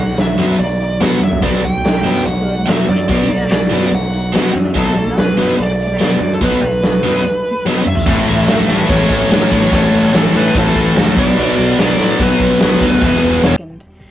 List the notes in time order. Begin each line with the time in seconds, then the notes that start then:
Already playing: B1 F#5
0.08 snare
0.17 B1 E5, snare, closed hi-hat
0.38 F#2 B2 F#3 B3, closed hi-hat
0.59 B1 D5, closed hi-hat
0.80 closed hi-hat
1.00 B2 F#3 B3 F#5, snare, closed hi-hat
1.21 F#2 E5, high tom
1.32 floor tom
1.42 B1 B2 F#3 B3 D5, kick, closed hi-hat
1.63 B1 G5, closed hi-hat
1.84 B1, snare, closed hi-hat
2.05 F#2 B2 F#3 B3, closed hi-hat
2.26 B1 F#5, closed hi-hat
2.47 closed hi-hat
2.67 B2 F#3 B3 E5, snare, closed hi-hat
2.89 F#2 D5, closed hi-hat
3.09 B1 B2 F#3 B3, kick, closed hi-hat
3.30 B1, closed hi-hat
3.51 B1 D5, snare, closed hi-hat
3.71 F#2 B2 F#3 B3, closed hi-hat
3.92 B1 F#5, closed hi-hat
4.13 closed hi-hat
4.33 B2 F#3 B3, snare, closed hi-hat
4.54 F#2, closed hi-hat
4.75 B1 B2 F#3 B3 A4, kick, closed hi-hat
4.96 B1, snare, closed hi-hat
5.17 B1 B4, snare, closed hi-hat
5.37 F#2 B2 F#3 B3, closed hi-hat
5.58 B1, closed hi-hat
5.62 D5
5.80 closed hi-hat
6.00 B2 F#3 B3 D5, snare, closed hi-hat
6.21 F#2, closed hi-hat
6.34 A4
6.41 B1 B2 F#3 B3 B4, kick, closed hi-hat
6.62 B1, closed hi-hat
6.83 B1, snare, closed hi-hat
7.03 F#2 B2 F#3 B3, closed hi-hat
7.65 B2 F#3 B3, snare
7.86 E5, mid tom
7.95 floor tom
8.06 A1 A2 E3 A3, kick, crash
8.28 A1
8.47 A1 A2 E3 A3, snare, crash
8.68 G2 A2 E3 A3
8.89 A1 A2 E3 A3 C#5, kick, crash
9.10 A1, kick
9.31 A1 A2 E3 A3, snare, crash
9.51 A1 A2 E3 A3, kick
9.72 A1 A2 E3 A3 C#5, kick, crash
9.92 A1
10.13 A1 A2 E3 A3 A4, snare, crash
10.33 A2 E3 A3 B4
10.55 A1 A2 E3 A3 A4, kick, crash
10.76 A1, kick
10.96 C#2 A2 E3 A3, snare, crash
11.17 B1 B2 F#3 B3 D5, kick
11.37 B1 B2 F#3 B3, crash
11.58 B1
11.78 B1 B2 F#3 B3, snare, crash
11.99 A2 B2 F#3 B3
12.19 B1 B2 F#3 B3 B4, kick, crash
12.40 B1, kick
12.60 B1 B2 F#3 B3, snare, crash
12.81 D2 B2 F#3 B3, kick
13.01 E1 E2 B2 E3 B4, kick, crash
13.23 E1
13.33 snare
13.43 E1 E2 B2 E3 C#5, snare, crash